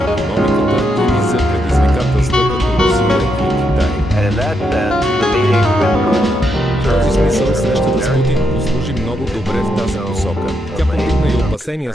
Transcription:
0.00 0.17 F#2 medium
0.07 0.14 G#3 medium
0.17 0.47 G2 medium
0.17 hi-hat pedal medium
0.17 ride medium
0.36 0.76 D#3 medium
0.36 0.76 G#3 medium
0.36 0.76 C#4 medium
0.36 0.76 F4 medium
0.36 ride soft
0.48 0.77 G#2 medium
0.48 ride medium
0.67 0.82 F#4 medium
0.78 1.07 A#2 medium
0.78 0.97 G#4 medium
0.78 hi-hat pedal soft
0.78 ride medium
0.97 1.37 F#3 medium
0.97 1.36 B3 medium
0.97 1.37 F4 medium
0.97 1.12 F#4 medium
0.97 1.37 G#4 medium
0.97 ride soft
1.08 1.38 G#2 medium
1.08 1.58 F4 medium
1.08 ride medium
1.39 1.68 D#2 medium
1.39 hi-hat pedal medium
1.39 ride medium
1.69 1.98 C#2 medium
1.69 1.87 D#3 medium
1.69 1.87 G#3 medium
1.69 1.87 C#4 medium
1.69 1.87 F#4 medium
1.69 ride medium
1.88 ride soft
1.98 2.28 C2 medium
1.98 snare soft
1.98 hi-hat pedal soft
1.98 ride medium
2.18 kick medium
2.18 ride soft
2.29 2.59 B1 medium
2.29 2.48 F#4 medium
2.29 ride medium
2.49 2.64 B3 medium
2.59 2.88 A#1 medium
2.59 2.78 D#4 medium
2.59 hi-hat pedal medium
2.59 ride medium
2.78 3.18 F#3 medium
2.78 3.18 B3 medium
2.78 3.18 F4 medium
2.78 2.93 F#4 loud
2.78 3.18 A#4 medium
2.78 kick medium
2.89 3.18 G#1 medium
2.89 3.08 F4 medium
2.89 ride medium
3.09 3.16 C#4 medium
3.09 snare medium
3.19 3.49 B1 medium
3.19 hi-hat pedal medium
3.19 ride medium
3.38 3.78 D#3 medium
3.38 3.79 G#3 medium
3.38 3.79 C#4 medium
3.38 3.79 F#4 medium
3.38 ride soft
3.49 3.79 C#2 medium
3.49 ride medium
3.69 kick medium
3.79 4.09 D#2 medium
3.79 snare soft
3.79 hi-hat pedal medium
3.79 ride medium
3.99 kick medium
4.10 4.39 G#2 medium
4.10 ride medium
4.30 snare soft
4.40 4.70 F#2 medium
4.40 hi-hat pedal medium
4.40 ride medium
4.60 5.00 D#3 medium
4.60 5.00 G#3 medium
4.60 5.00 C#4 medium
4.60 5.00 F#4 medium
4.70 4.89 D#2 medium
4.70 ride medium
4.90 5.05 F4 loud
4.90 muted upright bass stroke soft
5.01 5.31 A#2 medium
5.01 5.21 F#4 medium
5.01 hi-hat pedal medium
5.01 ride medium
5.21 5.36 G#4 loud
5.21 snare soft
5.21 ride soft
5.32 5.61 G#2 medium
5.32 5.52 F#4 medium
5.32 ride medium
5.43 snare soft
5.52 5.66 F4 medium
5.52 snare soft
5.62 5.92 F#2 medium
5.62 5.84 D#4 medium
5.62 hi-hat pedal medium
5.62 ride medium
5.80 6.20 D#3 medium
5.80 6.21 G#3 medium
5.80 6.21 C#4 medium
5.80 5.96 C#4 medium
5.80 6.21 F#4 medium
5.80 ride soft
5.92 6.22 F2 medium
5.92 6.49 B3 medium
6.12 snare medium
6.23 6.53 D#2 medium
6.23 snare medium
6.23 hi-hat pedal medium
6.42 kick medium
6.42 crash medium
6.53 6.83 C2 medium
6.53 6.71 F3 medium
6.53 6.71 A#3 medium
6.53 6.71 D#4 medium
6.53 6.71 G4 medium
6.84 7.13 F1 medium
6.84 7.03 A#3 medium
6.84 hi-hat pedal soft
6.84 ride medium
6.89 7.04 D5 medium
7.02 7.42 G3 medium
7.02 7.15 G3 medium
7.02 7.42 C4 soft
7.02 7.42 F4 medium
7.02 7.42 A4 medium
7.07 7.16 A#4 medium
7.14 7.32 G1 medium
7.14 7.24 G3 medium
7.14 7.25 A#4 medium
7.14 ride medium
7.33 7.62 G3 medium
7.33 7.64 C5 medium
7.33 muted upright bass stroke soft
7.33 snare medium
7.33 ride medium
7.44 7.74 A1 medium
7.44 hi-hat pedal medium
7.64 7.92 G3 medium
7.64 7.93 C5 medium
7.64 snare soft
7.64 ride soft
7.75 8.04 A#1 medium
7.75 7.92 F3 medium
7.75 7.92 A#3 medium
7.75 7.92 D#4 medium
7.75 7.92 G4 medium
7.75 ride soft
7.86 snare soft
7.96 snare soft
8.05 8.34 C2 medium
8.05 hi-hat pedal soft
8.05 ride medium
8.25 ride soft
8.35 8.65 D2 medium
8.35 8.81 F3 soft
8.35 8.81 A#3 soft
8.35 8.81 D#4 medium
8.35 8.81 A#4 medium
8.35 ride medium
8.66 8.95 D#2 medium
8.66 hi-hat pedal medium
8.66 ride medium
8.97 9.26 F2 medium
8.97 ride medium
9.27 9.56 G2 medium
9.27 hi-hat pedal soft
9.27 ride medium
9.46 9.86 G3 medium
9.46 9.86 C4 soft
9.46 9.86 F4 medium
9.46 9.86 A4 medium
9.46 snare soft
9.46 ride medium
9.57 9.86 A2 medium
9.76 snare soft
9.88 10.17 G2 medium
9.88 hi-hat pedal soft
9.88 ride medium
10.07 ride soft
10.18 10.47 F2 medium
10.18 ride soft
10.36 10.47 G3 medium
10.36 10.47 C4 soft
10.36 10.47 F4 medium
10.36 10.47 A4 medium
10.48 10.78 D#2 medium
10.48 hi-hat pedal medium
10.48 ride medium
10.67 ride soft
10.78 11.08 D2 medium
10.78 ride medium
10.97 11.37 F3 medium
10.97 11.37 A#3 medium
10.97 11.37 D#4 medium
10.97 11.37 G4 medium
10.97 snare soft
11.09 11.38 C2 medium
11.09 hi-hat pedal medium
11.09 ride medium
11.28 snare soft
11.39 11.54 G#1 medium
11.39 ride medium

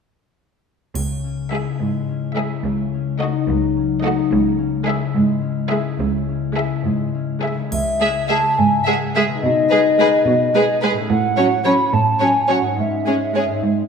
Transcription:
0.95 1.64 C#2 soft
0.95 2.63 C#3 soft
0.95 triangle soft
1.24 2.07 C#4 soft
1.51 1.73 G#3 soft
1.51 2.35 E4 soft
1.51 1.73 G#4 soft
1.51 1.73 E5 soft
1.80 2.48 G#2 soft
1.80 2.66 G#3 soft
2.09 2.92 C#4 soft
2.35 2.58 G#3 soft
2.35 2.67 E4 soft
2.35 2.58 G#4 soft
2.35 2.57 E5 soft
2.65 3.32 C#2 soft
2.65 4.30 C#3 soft
2.94 3.76 C#4 soft
3.20 3.42 A3 soft
3.20 4.03 D#4 soft
3.20 3.42 F#4 soft
3.20 3.41 D#5 soft
3.48 4.15 C#2 medium
3.48 4.34 F#3 soft
3.77 4.57 C#4 soft
4.03 4.25 A3 soft
4.03 4.34 D#4 soft
4.03 4.25 F#4 soft
4.03 4.24 D#5 soft
4.32 4.98 C#2 medium
4.32 5.97 C#3 soft
4.58 5.40 C#4 soft
4.86 5.08 G#3 soft
4.86 5.69 E4 soft
4.86 5.07 G#4 soft
4.86 5.08 E5 soft
5.14 5.82 G#2 medium
5.14 6.84 G#3 soft
5.42 6.27 C#4 soft
5.70 5.92 G#3 soft
5.70 6.55 E4 soft
5.70 5.91 G#4 soft
5.70 5.91 E5 soft
5.99 6.68 C#2 medium
5.99 7.53 C#3 soft
6.28 7.13 C#4 soft
6.55 6.77 G#3 soft
6.55 7.43 E4 soft
6.55 6.77 G#4 soft
6.55 6.77 E5 soft
6.85 7.55 G#2 soft
6.85 7.58 G#3 soft
7.14 7.63 C#4 soft
7.42 7.65 G#3 soft
7.42 9.46 E4 soft
7.42 7.64 G#4 soft
7.42 7.65 E5 soft
7.54 9.36 C#3 soft
7.60 9.29 G#3 soft
7.64 9.41 C#4 soft
7.68 8.41 C#2 soft
7.68 9.38 G#4 soft
7.68 8.25 E5 soft
7.68 triangle soft
8.00 8.09 G#3 soft
8.00 8.08 G#4 soft
8.00 8.09 E5 soft
8.28 8.38 G#3 soft
8.28 8.37 G#4 soft
8.28 8.36 E5 soft
8.28 8.59 A5 medium
8.58 9.26 G#2 soft
8.58 8.86 G#5 soft
8.86 8.95 G#3 soft
8.86 8.95 G#4 soft
8.86 8.94 E5 soft
8.86 8.93 F#5 medium
9.15 9.23 G#3 soft
9.15 9.23 G#4 soft
9.15 9.21 E5 medium
9.15 9.23 E5 soft
9.25 11.03 B2 soft
9.30 11.05 G#3 soft
9.35 11.08 D#4 soft
9.39 11.10 G#4 soft
9.39 10.78 D#5 medium
9.44 10.11 B2 soft
9.70 9.80 G#3 soft
9.70 9.79 G#4 soft
9.70 9.78 B4 soft
9.99 10.07 G#3 soft
9.99 10.08 G#4 soft
9.99 10.08 B4 soft
10.27 10.94 B2 medium
10.55 10.63 G#3 soft
10.55 10.64 G#4 soft
10.55 10.63 B4 soft
10.82 10.91 G#3 soft
10.82 10.92 G#4 soft
10.82 10.90 B4 soft
10.92 12.72 A2 soft
10.97 12.74 A3 soft
11.01 12.68 C#4 soft
11.06 12.78 F#4 soft
11.10 11.76 A2 medium
11.10 11.61 F#5 medium
11.37 11.46 F#3 soft
11.37 11.46 C#4 soft
11.37 11.45 C#5 soft
11.64 11.73 F#3 soft
11.64 11.74 C#4 soft
11.64 11.72 C#5 soft
11.64 11.95 B5 medium
11.93 12.61 A2 medium
11.93 12.25 A5 medium
12.20 12.29 F#3 soft
12.20 12.29 C#4 soft
12.20 12.28 C#5 soft
12.20 12.53 G#5 medium
12.48 12.57 F#3 soft
12.48 12.56 C#4 soft
12.48 12.56 C#5 soft
12.48 12.79 F#5 soft
12.61 13.45 G#2 soft
12.65 13.49 G#3 soft
12.70 13.62 C#4 soft
12.74 13.58 G#4 soft
12.79 13.47 G#2 soft
12.79 13.62 E5 soft
13.06 13.14 G#3 soft
13.06 13.15 C#4 soft
13.06 13.14 G#4 soft
13.34 13.42 G#3 soft
13.34 13.43 C#4 soft
13.34 13.44 G#4 soft
13.46 13.88 G#2 soft
13.51 13.88 G#3 soft
13.55 13.88 C4 soft
13.59 13.88 G#4 soft
13.65 13.88 G#2 soft

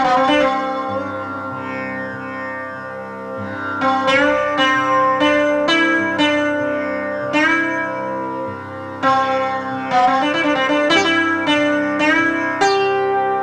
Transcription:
0.00 0.25 C2 soft
0.00 0.87 G2 medium
0.00 1.51 C3 medium
0.04 0.16 B3 medium
0.17 0.28 C4 medium
0.25 2.74 C2 medium
0.25 0.41 D4 medium
0.40 0.97 C4 medium
0.88 3.36 G2 medium
0.97 1.12 C#4 medium
1.12 1.29 C4 medium
1.29 1.44 C#4 medium
1.44 2.00 C4 medium
1.51 2.12 C3 medium
2.12 4.13 C3 medium
2.74 5.35 C2 medium
3.37 3.50 G2 medium
3.50 5.98 G2 medium
3.81 4.05 C4 medium
4.07 4.57 D4 medium
4.13 4.75 C3 medium
4.58 5.20 C4 medium
4.75 6.59 C3 medium
5.20 5.67 D4 medium
5.36 7.83 C2 medium
5.68 6.18 E4 medium
5.98 8.45 G2 medium
6.18 7.33 D4 medium
6.59 7.21 C3 medium
7.21 9.08 C3 medium
7.33 7.48 D#4 medium
7.48 8.43 E4 medium
7.83 10.31 C2 medium
8.45 10.93 G2 medium
9.03 9.91 C4 medium
9.08 9.70 C3 medium
9.70 11.56 C3 medium
9.91 10.07 B3 medium
10.07 10.20 C4 medium
10.21 10.32 D4 medium
10.32 12.80 C2 medium
10.32 10.43 E4 medium
10.44 10.55 D4 medium
10.55 10.68 C4 medium
10.69 10.89 D4 medium
10.90 10.96 E4 medium
10.94 13.42 G2 medium
10.94 11.02 G4 medium
11.04 11.46 E4 medium
11.47 11.99 D4 medium
11.56 12.18 C3 medium
11.99 12.14 D#4 medium
12.14 13.43 C3 medium
12.14 12.62 E4 medium
12.61 13.43 G4 medium
12.80 13.43 C2 medium

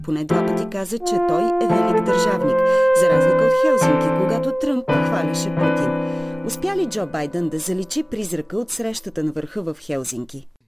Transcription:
0.30 0.57 F3 medium
0.30 0.57 A3 medium
0.30 0.58 E4 medium
0.30 0.58 G4 medium
1.02 1.90 F4 medium
1.69 2.71 F3 medium
1.69 2.71 A3 medium
1.69 2.71 E4 medium
1.69 2.72 A4 medium
1.93 1.99 A4 medium
2.07 2.38 B4 loud
2.38 2.42 B4 medium
2.38 4.88 C5 loud
3.11 3.39 E3 medium
3.11 3.39 C4 medium
3.11 3.39 D4 medium
3.11 3.39 B4 medium
3.81 4.35 E3 medium
3.81 4.35 C4 medium
3.81 4.35 D4 medium
3.81 4.35 A4 medium
4.87 4.96 D3 medium
4.87 5.57 C4 medium
4.87 5.59 D4 medium
4.87 5.59 B4 medium
4.94 5.55 E3 medium
5.57 9.86 E3 medium
5.57 9.87 C4 medium
5.61 9.88 D4 medium
5.61 9.90 B4 medium

